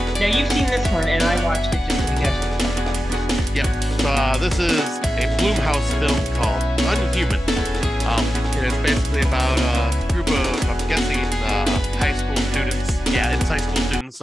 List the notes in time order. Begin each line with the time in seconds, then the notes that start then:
Already playing: E1 B3 D4 B4 F#5 G#5
0.00 F#4 G#4
0.07 snare
0.15 D5, snare, closed hi-hat, ride
0.31 F#1 B3 D4 F#4, snare, closed hi-hat, ride
0.35 G#4
0.50 F#5, snare, closed hi-hat, ride
0.59 kick, closed hi-hat
0.68 closed hi-hat, ride
0.77 snare, closed hi-hat, ride
0.83 B3 D4 F#4 E5, kick, closed hi-hat, ride
0.87 C#5
1.03 closed hi-hat
1.20 D5, snare, closed hi-hat, ride
1.35 B3 D4 F#4, closed hi-hat, ride
1.40 C#5
1.55 E5, closed hi-hat, ride
1.64 ride
1.72 D1 F#5, kick, closed hi-hat, ride
1.90 snare, closed hi-hat, ride
1.98 B3 D4 F#4 G#4, kick, closed hi-hat
2.07 B1, closed hi-hat, ride
2.16 snare, closed hi-hat
2.22 E1 B3 D4 F#4 D5, kick, closed hi-hat, ride
2.27 G#4
2.42 snare, closed hi-hat, ride
2.51 snare
2.60 snare, closed hi-hat, ride
2.69 snare
2.76 B3 D4 F#4 G#4, snare, closed hi-hat, ride
2.86 snare
2.94 snare, closed hi-hat, ride
3.04 E1
3.10 B3 D4 F#4, snare, closed hi-hat, ride
3.14 G#4
3.29 snare, closed hi-hat, ride
3.39 kick, closed hi-hat
3.47 G#1, closed hi-hat, ride
3.56 snare, closed hi-hat, ride
3.62 B3 D4 F#4, kick, closed hi-hat, ride
3.67 C#5
3.74 closed hi-hat
3.82 closed hi-hat, open hi-hat
3.91 snare
3.99 snare, closed hi-hat, ride
4.08 snare
4.14 B3 D4 F#4, snare, closed hi-hat, ride
4.19 C#5
4.34 closed hi-hat, ride
4.43 ride
4.51 F#1, kick, snare, closed hi-hat, ride
4.69 snare, closed hi-hat, ride
4.73 B3, snare, ride
4.78 D4 F#4 G#4, snare, closed hi-hat, ride
4.86 closed hi-hat
4.96 closed hi-hat
5.01 A1 B3 C#4 E4 B4 C#5 E5 G#5, kick, closed hi-hat, ride
5.06 G#4
5.21 snare, closed hi-hat, ride
5.30 snare
5.39 snare, closed hi-hat, ride
5.48 snare
5.55 B3 C#4 E4 G#4, snare, closed hi-hat, ride
5.65 snare
5.74 C#5, snare, closed hi-hat, ride
5.89 B1 B3 C#4 E4, snare, closed hi-hat, ride
5.93 G#4
6.08 snare, closed hi-hat, ride
6.18 kick, closed hi-hat
6.26 closed hi-hat, ride
6.35 snare, closed hi-hat, ride
6.41 B3 C#4 E4 E5, kick, closed hi-hat, ride
6.46 B4
6.61 closed hi-hat
6.78 C#5, snare, closed hi-hat, ride
6.93 B3 C#4 E4, closed hi-hat, ride
6.98 B4
7.13 B4, closed hi-hat, ride
7.22 ride
7.30 E1, kick, closed hi-hat, ride
7.48 A4, snare, closed hi-hat, ride
7.56 B3 C#4 E4 G#4, kick, closed hi-hat
7.65 E1, closed hi-hat, ride
7.75 snare, closed hi-hat
7.80 A1 B3 C#4 E4 G#4, kick, closed hi-hat, ride
7.85 G#4
8.00 snare, closed hi-hat, ride
8.10 snare
8.18 snare, closed hi-hat, ride
8.27 snare
8.34 B3 C#4 E4 G#4, snare, closed hi-hat, ride
8.44 snare
8.53 snare, closed hi-hat, ride
8.62 A1
8.68 B3 C#4 E4, snare, closed hi-hat, ride
8.72 G#4
8.87 snare, closed hi-hat, ride
8.97 kick, closed hi-hat
9.05 C#2, closed hi-hat, ride
9.14 snare, closed hi-hat, ride
9.20 B3 C#4 E4, kick, closed hi-hat, ride
9.25 B4
9.32 closed hi-hat
9.40 closed hi-hat, open hi-hat
9.49 snare
9.57 snare, closed hi-hat, ride
9.72 B3 C#4 E4, snare, closed hi-hat, ride
9.77 B4
9.92 closed hi-hat, ride
10.01 E1, ride
10.10 kick, closed hi-hat, ride
10.27 snare, closed hi-hat, ride
10.35 B3 C#4 E4 G#4, kick, closed hi-hat
10.44 snare, closed hi-hat, ride
10.54 snare, closed hi-hat, ride
10.58 B3 D4, snare, ride
10.62 E1 D4 F#4 G#4 F#5 G#5, kick, closed hi-hat, ride
10.79 snare, closed hi-hat, ride
10.89 G#4, snare
10.97 F#4, snare, closed hi-hat, ride
11.06 snare
11.13 B3 D4 F#4 G#4, snare, closed hi-hat, ride
11.23 snare
11.32 G#4, snare, closed hi-hat, ride
11.47 F#1 B3 D4 F#4, snare, closed hi-hat, ride
11.52 G#4
11.67 B4, snare, closed hi-hat, ride
11.76 kick, closed hi-hat
11.84 closed hi-hat, ride
11.93 snare, closed hi-hat, ride
11.99 B3 D4 F#4, kick, closed hi-hat, ride
12.04 C#5
12.19 closed hi-hat
12.36 snare, closed hi-hat, ride
12.52 B3 D4 F#4, closed hi-hat, ride
12.56 C#5
12.71 closed hi-hat, ride
12.80 ride
12.89 D1, kick, closed hi-hat, ride
13.06 snare, closed hi-hat, ride
13.14 B3 D4 F#4 G#4, kick, closed hi-hat
13.23 B1, closed hi-hat, ride
13.33 snare, closed hi-hat
13.39 E1 B3 D4 F#4, kick, closed hi-hat, ride
13.43 G#4
13.59 snare, closed hi-hat, ride
13.68 snare
13.76 snare, closed hi-hat, ride
13.85 snare
13.92 B3 D4 F#4 G#4, snare, closed hi-hat, ride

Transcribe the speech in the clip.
now you've seen this one, and I watched it just so we could have something to talk about. So uh, this is a Blumhouse film called Unhuman. Um, and it's basically about a group of, I'm guessing, uh, high school students. Yeah, it's high school students.